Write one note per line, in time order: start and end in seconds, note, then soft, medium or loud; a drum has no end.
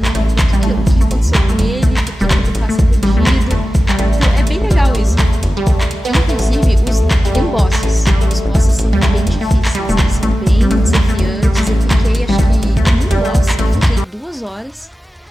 0.05 clap medium
0.05 shaker soft
0.15 0.70 A1 loud
0.15 0.19 A3 medium
0.15 closed hi-hat medium
0.29 shaker soft
0.39 kick loud
0.39 clap loud
0.39 closed hi-hat soft
0.39 shaker medium
0.53 0.56 G3 loud
0.53 shaker soft
0.63 0.65 A3 medium
0.63 closed hi-hat medium
0.77 0.84 A1 medium
0.87 1.05 A1 loud
0.87 kick loud
0.87 shaker medium
1.01 1.04 A3 medium
1.01 shaker soft
1.11 1.26 A1 loud
1.11 closed hi-hat loud
1.25 1.54 E2 medium
1.35 1.39 G3 loud
1.35 kick loud
1.35 clap medium
1.35 shaker medium
1.49 1.51 A3 medium
1.49 shaker soft
1.59 1.69 G1 loud
1.59 closed hi-hat loud
1.83 1.87 A3 medium
1.83 kick loud
1.83 shaker medium
1.97 clap medium
1.97 shaker soft
2.07 closed hi-hat loud
2.21 2.50 E1 medium
2.21 2.24 G3 loud
2.21 shaker soft
2.31 2.33 A3 medium
2.31 kick loud
2.31 clap loud
2.31 closed hi-hat soft
2.31 shaker medium
2.45 shaker soft
2.55 2.65 A1 loud
2.55 closed hi-hat loud
2.69 2.72 A3 medium
2.79 2.97 A1 loud
2.79 kick loud
2.79 shaker medium
2.93 shaker soft
3.03 3.18 A1 medium
3.03 3.07 G3 loud
3.03 closed hi-hat loud
3.17 3.46 E2 medium
3.17 3.19 A3 medium
3.27 kick loud
3.27 clap loud
3.27 shaker medium
3.41 shaker soft
3.51 3.61 G1 loud
3.51 3.55 A3 medium
3.51 closed hi-hat loud
3.75 kick loud
3.75 shaker medium
3.89 3.92 G3 loud
3.89 clap medium
3.89 shaker soft
3.99 4.54 A1 loud
3.99 4.01 A3 medium
3.99 closed hi-hat loud
4.13 shaker soft
4.23 kick loud
4.23 clap loud
4.23 closed hi-hat soft
4.23 shaker medium
4.37 4.40 A3 medium
4.37 shaker soft
4.47 closed hi-hat loud
4.61 4.68 A1 medium
4.71 4.89 A1 loud
4.71 4.75 G3 loud
4.71 kick loud
4.71 shaker medium
4.85 4.87 A3 medium
4.85 shaker soft
4.95 5.10 A1 loud
4.95 closed hi-hat loud
5.09 5.38 E2 medium
5.19 5.23 A3 medium
5.19 kick loud
5.19 clap medium
5.19 shaker medium
5.33 shaker soft
5.43 5.53 G1 loud
5.43 closed hi-hat loud
5.57 5.60 G3 loud
5.67 5.69 A3 medium
5.67 kick loud
5.67 shaker medium
5.81 clap medium
5.81 shaker soft
5.91 closed hi-hat loud
6.05 6.09 B3 loud
6.05 shaker soft
6.15 kick loud
6.15 clap medium
6.15 closed hi-hat soft
6.15 shaker medium
6.29 6.31 A3 loud
6.29 shaker soft
6.39 6.57 A1 loud
6.39 closed hi-hat loud
6.53 6.56 A3 medium
6.53 shaker soft
6.63 6.81 A1 loud
6.63 kick loud
6.63 shaker medium
6.77 shaker soft
6.87 7.02 A1 medium
6.87 6.91 A3 medium
6.87 closed hi-hat loud
7.01 7.30 E2 medium
7.11 kick loud
7.11 clap medium
7.11 shaker medium
7.25 7.28 G3 loud
7.25 shaker soft
7.35 7.45 G1 loud
7.35 7.37 A3 medium
7.35 closed hi-hat loud
7.59 kick loud
7.59 shaker medium
7.73 7.76 A3 medium
7.73 clap medium
7.73 shaker soft
7.83 8.38 A1 loud
7.83 closed hi-hat medium
7.97 shaker soft
8.07 8.11 G3 loud
8.07 kick loud
8.07 clap medium
8.07 closed hi-hat soft
8.07 shaker medium
8.21 8.23 A3 medium
8.21 shaker soft
8.31 closed hi-hat loud
8.45 8.52 A1 medium
8.55 8.73 A1 loud
8.55 8.59 A3 medium
8.55 kick loud
8.55 shaker medium
8.69 shaker soft
8.79 8.94 A1 medium
8.79 closed hi-hat medium
8.93 9.22 E2 medium
8.93 8.96 G3 loud
9.03 9.05 A3 medium
9.03 kick loud
9.03 clap medium
9.03 shaker medium
9.17 shaker soft
9.27 9.37 G1 loud
9.27 closed hi-hat medium
9.41 9.44 A3 medium
9.51 kick loud
9.51 shaker medium
9.65 clap medium
9.65 shaker soft
9.75 9.79 G3 loud
9.75 closed hi-hat medium
9.89 10.18 E1 medium
9.89 9.91 A3 medium
9.89 shaker soft
9.99 kick loud
9.99 clap medium
9.99 closed hi-hat soft
9.99 shaker medium
10.13 shaker soft
10.23 10.33 A1 loud
10.23 10.27 A3 medium
10.23 closed hi-hat medium
10.47 10.65 A1 loud
10.47 kick loud
10.47 shaker medium
10.61 10.64 G3 loud
10.61 shaker soft
10.71 10.86 A1 loud
10.71 10.73 A3 medium
10.71 closed hi-hat medium
10.85 11.14 E2 medium
10.95 kick loud
10.95 clap medium
10.95 shaker medium
11.09 11.12 A3 medium
11.09 shaker soft
11.19 11.29 G1 loud
11.19 closed hi-hat medium
11.43 11.47 G3 loud
11.43 kick loud
11.43 shaker medium
11.57 11.59 A3 medium
11.57 clap medium
11.57 shaker soft
11.67 12.22 A1 loud
11.67 closed hi-hat medium
11.81 shaker soft
11.91 11.95 A3 medium
11.91 kick loud
11.91 clap medium
11.91 closed hi-hat soft
11.91 shaker medium
12.05 shaker soft
12.15 closed hi-hat medium
12.29 12.36 A1 medium
12.29 12.32 G3 loud
12.39 12.57 A1 loud
12.39 12.41 A3 medium
12.39 kick loud
12.39 shaker medium
12.53 shaker soft
12.63 12.78 A1 medium
12.63 closed hi-hat medium
12.77 13.06 E2 medium
12.77 12.80 A3 medium
12.77 kick medium
12.77 shaker soft
12.87 kick loud
12.87 clap loud
12.87 shaker medium
13.01 shaker soft
13.11 13.21 G1 loud
13.11 13.15 G3 loud
13.11 closed hi-hat medium
13.25 13.27 A3 medium
13.25 shaker soft
13.35 kick loud
13.35 shaker medium
13.49 clap medium
13.49 shaker soft
13.59 13.74 A1 loud
13.59 13.63 A3 medium
13.59 closed hi-hat medium
13.73 13.80 A2 loud
13.73 shaker soft
13.83 kick loud
13.83 clap medium
13.83 closed hi-hat soft
13.83 shaker medium
13.97 14.00 G3 loud
13.97 shaker soft